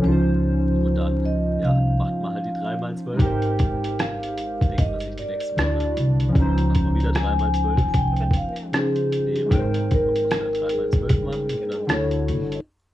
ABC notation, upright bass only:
X:1
M:4/4
L:1/8
Q:"Swing 16ths" 1/4=76
K:Dblyd
V:1 name="Upright bass" clef=bass
D,,4 C,, z3 | A,,,4 G,,, z =D,, C,, | D,,4 C,, z3 | A,,,4 G,,, z =D,, G,,, |]